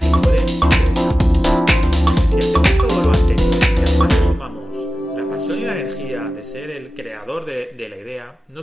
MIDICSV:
0, 0, Header, 1, 6, 480
1, 0, Start_track
1, 0, Tempo, 483871
1, 232, Time_signature, 4, 2, 24, 8
1, 8379, End_track
2, 0, Start_track
2, 0, Title_t, "Soft synth lead"
2, 0, Program_c, 0, 80
2, 0, Note_on_c, 0, 64, 99
2, 155, Note_off_c, 0, 64, 0
2, 233, Note_on_c, 0, 72, 104
2, 477, Note_off_c, 0, 72, 0
2, 615, Note_on_c, 0, 72, 100
2, 858, Note_off_c, 0, 72, 0
2, 1673, Note_on_c, 0, 72, 97
2, 1917, Note_off_c, 0, 72, 0
2, 2056, Note_on_c, 0, 72, 94
2, 2203, Note_off_c, 0, 72, 0
2, 2296, Note_on_c, 0, 69, 97
2, 2538, Note_off_c, 0, 69, 0
2, 2633, Note_on_c, 0, 67, 97
2, 2877, Note_off_c, 0, 67, 0
2, 3015, Note_on_c, 0, 69, 99
2, 3258, Note_off_c, 0, 69, 0
2, 3352, Note_on_c, 0, 71, 99
2, 3994, Note_off_c, 0, 71, 0
2, 4072, Note_on_c, 0, 69, 96
2, 4259, Note_off_c, 0, 69, 0
2, 8379, End_track
3, 0, Start_track
3, 0, Title_t, "Ambient pad"
3, 0, Program_c, 1, 92
3, 4072, Note_on_c, 1, 62, 81
3, 4158, Note_on_c, 1, 67, 83
3, 4234, Note_on_c, 1, 72, 81
3, 4292, Note_on_c, 1, 76, 83
3, 5952, Note_off_c, 1, 62, 0
3, 5952, Note_off_c, 1, 76, 0
3, 5953, Note_off_c, 1, 67, 0
3, 5953, Note_off_c, 1, 72, 0
3, 8379, End_track
4, 0, Start_track
4, 0, Title_t, "Tine electric piano"
4, 0, Program_c, 2, 4
4, 0, Note_on_c, 2, 53, 81
4, 0, Note_on_c, 2, 60, 75
4, 0, Note_on_c, 2, 62, 74
4, 0, Note_on_c, 2, 64, 90
4, 580, Note_off_c, 2, 53, 0
4, 581, Note_off_c, 2, 60, 0
4, 581, Note_off_c, 2, 62, 0
4, 582, Note_off_c, 2, 64, 0
4, 614, Note_on_c, 2, 53, 91
4, 615, Note_on_c, 2, 60, 82
4, 616, Note_on_c, 2, 62, 81
4, 617, Note_on_c, 2, 64, 100
4, 929, Note_off_c, 2, 53, 0
4, 929, Note_off_c, 2, 60, 0
4, 929, Note_off_c, 2, 62, 0
4, 930, Note_off_c, 2, 64, 0
4, 951, Note_on_c, 2, 53, 80
4, 952, Note_on_c, 2, 60, 75
4, 953, Note_on_c, 2, 62, 74
4, 953, Note_on_c, 2, 64, 92
4, 1408, Note_off_c, 2, 53, 0
4, 1409, Note_off_c, 2, 60, 0
4, 1409, Note_off_c, 2, 62, 0
4, 1409, Note_off_c, 2, 64, 0
4, 1431, Note_on_c, 2, 53, 98
4, 1431, Note_on_c, 2, 60, 91
4, 1433, Note_on_c, 2, 62, 89
4, 1433, Note_on_c, 2, 64, 107
4, 1780, Note_off_c, 2, 53, 0
4, 1780, Note_off_c, 2, 60, 0
4, 1781, Note_off_c, 2, 62, 0
4, 1781, Note_off_c, 2, 64, 0
4, 1813, Note_on_c, 2, 53, 74
4, 1814, Note_on_c, 2, 60, 69
4, 1816, Note_on_c, 2, 62, 70
4, 1817, Note_on_c, 2, 64, 82
4, 2500, Note_off_c, 2, 53, 0
4, 2500, Note_off_c, 2, 60, 0
4, 2501, Note_off_c, 2, 62, 0
4, 2502, Note_off_c, 2, 64, 0
4, 2534, Note_on_c, 2, 53, 79
4, 2534, Note_on_c, 2, 60, 70
4, 2535, Note_on_c, 2, 62, 70
4, 2536, Note_on_c, 2, 64, 86
4, 2682, Note_off_c, 2, 53, 0
4, 2683, Note_off_c, 2, 60, 0
4, 2683, Note_off_c, 2, 62, 0
4, 2684, Note_off_c, 2, 64, 0
4, 2869, Note_on_c, 2, 53, 99
4, 2871, Note_on_c, 2, 60, 90
4, 2873, Note_on_c, 2, 62, 90
4, 2874, Note_on_c, 2, 65, 108
4, 3699, Note_off_c, 2, 53, 0
4, 3700, Note_off_c, 2, 60, 0
4, 3701, Note_off_c, 2, 62, 0
4, 3701, Note_off_c, 2, 65, 0
4, 3734, Note_on_c, 2, 53, 78
4, 3735, Note_on_c, 2, 60, 73
4, 3736, Note_on_c, 2, 62, 76
4, 3737, Note_on_c, 2, 64, 90
4, 4057, Note_off_c, 2, 53, 0
4, 4061, Note_off_c, 2, 60, 0
4, 4061, Note_off_c, 2, 62, 0
4, 4061, Note_off_c, 2, 64, 0
4, 4069, Note_on_c, 2, 53, 87
4, 4072, Note_on_c, 2, 60, 82
4, 4073, Note_on_c, 2, 62, 78
4, 4076, Note_on_c, 2, 64, 94
4, 4258, Note_off_c, 2, 53, 0
4, 4259, Note_off_c, 2, 60, 0
4, 4260, Note_off_c, 2, 62, 0
4, 4261, Note_off_c, 2, 64, 0
4, 8379, End_track
5, 0, Start_track
5, 0, Title_t, "Sub bass"
5, 0, Program_c, 3, 38
5, 0, Note_on_c, 3, 38, 87
5, 179, Note_off_c, 3, 38, 0
5, 232, Note_on_c, 3, 38, 100
5, 326, Note_off_c, 3, 38, 0
5, 616, Note_on_c, 3, 38, 92
5, 899, Note_off_c, 3, 38, 0
5, 1095, Note_on_c, 3, 38, 99
5, 1378, Note_off_c, 3, 38, 0
5, 1433, Note_on_c, 3, 26, 97
5, 1526, Note_off_c, 3, 26, 0
5, 1816, Note_on_c, 3, 38, 86
5, 2099, Note_off_c, 3, 38, 0
5, 2152, Note_on_c, 3, 38, 102
5, 2246, Note_off_c, 3, 38, 0
5, 2536, Note_on_c, 3, 38, 91
5, 2819, Note_off_c, 3, 38, 0
5, 3015, Note_on_c, 3, 38, 103
5, 3299, Note_off_c, 3, 38, 0
5, 3352, Note_on_c, 3, 26, 95
5, 3446, Note_off_c, 3, 26, 0
5, 3735, Note_on_c, 3, 38, 84
5, 4019, Note_off_c, 3, 38, 0
5, 4072, Note_on_c, 3, 38, 100
5, 4295, Note_off_c, 3, 38, 0
5, 8379, End_track
6, 0, Start_track
6, 0, Title_t, "Drums"
6, 134, Note_on_c, 9, 76, 66
6, 135, Note_on_c, 9, 38, 43
6, 232, Note_on_c, 9, 36, 114
6, 232, Note_on_c, 9, 42, 84
6, 232, Note_on_c, 9, 51, 89
6, 233, Note_off_c, 9, 76, 0
6, 234, Note_off_c, 9, 38, 0
6, 331, Note_off_c, 9, 42, 0
6, 332, Note_off_c, 9, 36, 0
6, 332, Note_off_c, 9, 51, 0
6, 375, Note_on_c, 9, 38, 52
6, 472, Note_on_c, 9, 46, 97
6, 472, Note_on_c, 9, 51, 72
6, 474, Note_off_c, 9, 38, 0
6, 571, Note_off_c, 9, 46, 0
6, 571, Note_off_c, 9, 51, 0
6, 614, Note_on_c, 9, 42, 38
6, 614, Note_on_c, 9, 76, 70
6, 615, Note_on_c, 9, 38, 45
6, 709, Note_on_c, 9, 39, 116
6, 712, Note_off_c, 9, 38, 0
6, 712, Note_off_c, 9, 42, 0
6, 712, Note_on_c, 9, 36, 113
6, 712, Note_on_c, 9, 38, 115
6, 712, Note_on_c, 9, 42, 80
6, 712, Note_on_c, 9, 51, 90
6, 713, Note_off_c, 9, 76, 0
6, 808, Note_off_c, 9, 39, 0
6, 811, Note_off_c, 9, 36, 0
6, 811, Note_off_c, 9, 38, 0
6, 811, Note_off_c, 9, 42, 0
6, 811, Note_off_c, 9, 51, 0
6, 855, Note_on_c, 9, 42, 38
6, 952, Note_on_c, 9, 38, 46
6, 952, Note_on_c, 9, 46, 107
6, 954, Note_off_c, 9, 42, 0
6, 1051, Note_off_c, 9, 38, 0
6, 1051, Note_off_c, 9, 46, 0
6, 1095, Note_on_c, 9, 36, 59
6, 1095, Note_on_c, 9, 42, 54
6, 1192, Note_off_c, 9, 36, 0
6, 1192, Note_off_c, 9, 42, 0
6, 1192, Note_on_c, 9, 36, 116
6, 1192, Note_on_c, 9, 42, 86
6, 1192, Note_on_c, 9, 51, 91
6, 1291, Note_off_c, 9, 36, 0
6, 1291, Note_off_c, 9, 42, 0
6, 1291, Note_off_c, 9, 51, 0
6, 1335, Note_on_c, 9, 42, 37
6, 1335, Note_on_c, 9, 51, 47
6, 1431, Note_off_c, 9, 51, 0
6, 1431, Note_on_c, 9, 38, 109
6, 1431, Note_on_c, 9, 51, 84
6, 1432, Note_on_c, 9, 46, 103
6, 1434, Note_off_c, 9, 42, 0
6, 1531, Note_off_c, 9, 38, 0
6, 1531, Note_off_c, 9, 46, 0
6, 1531, Note_off_c, 9, 51, 0
6, 1668, Note_on_c, 9, 39, 120
6, 1672, Note_on_c, 9, 36, 114
6, 1672, Note_on_c, 9, 38, 121
6, 1672, Note_on_c, 9, 42, 83
6, 1672, Note_on_c, 9, 51, 93
6, 1768, Note_off_c, 9, 39, 0
6, 1771, Note_off_c, 9, 38, 0
6, 1771, Note_off_c, 9, 42, 0
6, 1771, Note_off_c, 9, 51, 0
6, 1772, Note_off_c, 9, 36, 0
6, 1814, Note_on_c, 9, 38, 45
6, 1815, Note_on_c, 9, 42, 58
6, 1912, Note_off_c, 9, 38, 0
6, 1912, Note_on_c, 9, 38, 106
6, 1912, Note_on_c, 9, 46, 101
6, 1912, Note_on_c, 9, 51, 79
6, 1914, Note_off_c, 9, 42, 0
6, 2011, Note_off_c, 9, 38, 0
6, 2011, Note_off_c, 9, 46, 0
6, 2011, Note_off_c, 9, 51, 0
6, 2054, Note_on_c, 9, 38, 108
6, 2054, Note_on_c, 9, 51, 82
6, 2054, Note_on_c, 9, 76, 67
6, 2151, Note_on_c, 9, 42, 82
6, 2152, Note_off_c, 9, 38, 0
6, 2152, Note_off_c, 9, 51, 0
6, 2152, Note_on_c, 9, 36, 119
6, 2152, Note_on_c, 9, 38, 107
6, 2152, Note_on_c, 9, 51, 82
6, 2153, Note_off_c, 9, 76, 0
6, 2251, Note_off_c, 9, 36, 0
6, 2251, Note_off_c, 9, 38, 0
6, 2251, Note_off_c, 9, 42, 0
6, 2251, Note_off_c, 9, 51, 0
6, 2294, Note_on_c, 9, 42, 39
6, 2391, Note_on_c, 9, 46, 100
6, 2392, Note_on_c, 9, 51, 71
6, 2393, Note_off_c, 9, 42, 0
6, 2490, Note_off_c, 9, 46, 0
6, 2491, Note_off_c, 9, 51, 0
6, 2534, Note_on_c, 9, 42, 39
6, 2534, Note_on_c, 9, 76, 67
6, 2535, Note_on_c, 9, 38, 37
6, 2628, Note_on_c, 9, 39, 117
6, 2631, Note_off_c, 9, 42, 0
6, 2631, Note_on_c, 9, 42, 80
6, 2632, Note_off_c, 9, 38, 0
6, 2632, Note_on_c, 9, 36, 120
6, 2632, Note_on_c, 9, 38, 117
6, 2632, Note_on_c, 9, 51, 88
6, 2633, Note_off_c, 9, 76, 0
6, 2728, Note_off_c, 9, 39, 0
6, 2731, Note_off_c, 9, 36, 0
6, 2731, Note_off_c, 9, 38, 0
6, 2731, Note_off_c, 9, 42, 0
6, 2731, Note_off_c, 9, 51, 0
6, 2774, Note_on_c, 9, 42, 39
6, 2774, Note_on_c, 9, 76, 62
6, 2871, Note_on_c, 9, 46, 107
6, 2872, Note_on_c, 9, 38, 51
6, 2872, Note_on_c, 9, 51, 70
6, 2873, Note_off_c, 9, 42, 0
6, 2873, Note_off_c, 9, 76, 0
6, 2970, Note_off_c, 9, 46, 0
6, 2971, Note_off_c, 9, 38, 0
6, 2971, Note_off_c, 9, 51, 0
6, 3014, Note_on_c, 9, 42, 53
6, 3112, Note_on_c, 9, 36, 113
6, 3112, Note_on_c, 9, 38, 107
6, 3112, Note_on_c, 9, 46, 60
6, 3112, Note_on_c, 9, 51, 82
6, 3113, Note_off_c, 9, 42, 0
6, 3211, Note_off_c, 9, 36, 0
6, 3211, Note_off_c, 9, 38, 0
6, 3211, Note_off_c, 9, 46, 0
6, 3211, Note_off_c, 9, 51, 0
6, 3255, Note_on_c, 9, 42, 37
6, 3352, Note_on_c, 9, 36, 60
6, 3352, Note_on_c, 9, 38, 48
6, 3352, Note_on_c, 9, 46, 105
6, 3352, Note_on_c, 9, 51, 64
6, 3354, Note_off_c, 9, 42, 0
6, 3451, Note_off_c, 9, 36, 0
6, 3451, Note_off_c, 9, 38, 0
6, 3451, Note_off_c, 9, 46, 0
6, 3451, Note_off_c, 9, 51, 0
6, 3494, Note_on_c, 9, 38, 109
6, 3494, Note_on_c, 9, 51, 81
6, 3495, Note_on_c, 9, 42, 40
6, 3589, Note_on_c, 9, 39, 126
6, 3592, Note_off_c, 9, 42, 0
6, 3592, Note_on_c, 9, 36, 116
6, 3592, Note_on_c, 9, 42, 86
6, 3594, Note_off_c, 9, 38, 0
6, 3594, Note_off_c, 9, 51, 0
6, 3688, Note_off_c, 9, 39, 0
6, 3691, Note_off_c, 9, 36, 0
6, 3691, Note_off_c, 9, 42, 0
6, 3734, Note_on_c, 9, 38, 47
6, 3734, Note_on_c, 9, 51, 62
6, 3735, Note_on_c, 9, 42, 57
6, 3832, Note_off_c, 9, 38, 0
6, 3832, Note_off_c, 9, 51, 0
6, 3832, Note_on_c, 9, 38, 107
6, 3832, Note_on_c, 9, 46, 104
6, 3832, Note_on_c, 9, 51, 80
6, 3834, Note_off_c, 9, 42, 0
6, 3931, Note_off_c, 9, 38, 0
6, 3931, Note_off_c, 9, 46, 0
6, 3931, Note_off_c, 9, 51, 0
6, 3974, Note_on_c, 9, 42, 39
6, 3974, Note_on_c, 9, 76, 65
6, 4072, Note_on_c, 9, 36, 105
6, 4072, Note_on_c, 9, 38, 106
6, 4072, Note_on_c, 9, 39, 91
6, 4073, Note_off_c, 9, 42, 0
6, 4073, Note_off_c, 9, 76, 0
6, 4171, Note_off_c, 9, 36, 0
6, 4171, Note_off_c, 9, 38, 0
6, 4171, Note_off_c, 9, 39, 0
6, 8379, End_track
0, 0, End_of_file